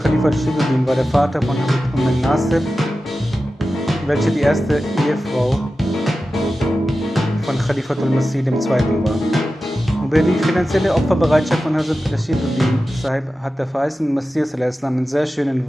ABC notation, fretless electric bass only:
X:1
M:4/4
L:1/16
Q:1/4=110
K:F#mix
V:1 name="Fretless electric bass" clef=bass
B,,,2 B,,, z4 D,, F,, z B,, z2 B,,, F,,, E,,, | F,,,2 F,,, z4 A,,, C,, z F,, z F,,,2 =A,,, z | F,,,2 F,,, z4 A,,, C,, z F,, z2 F,,, F,,, E,,, | F,,,2 F,,, z =A,,,2 z ^A,,, z8 |
F,,,2 F,,, z4 A,,, C,, z F,, z2 F,,, E,,, F,,, | E,,,2 E,,, z4 F,,, =A,,, z E,, z A,,,2 B,,, z |]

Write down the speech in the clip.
Khalifa Rashiduddin war der Vater von Hazrat Umm Nasir, welche die erste Ehefrau von Khalifatul Masih II. war. Über die finanzielle Opferbereitschaft von Hazrat Rashiduddin Sahib hat der verheißene Messias in sehr schönen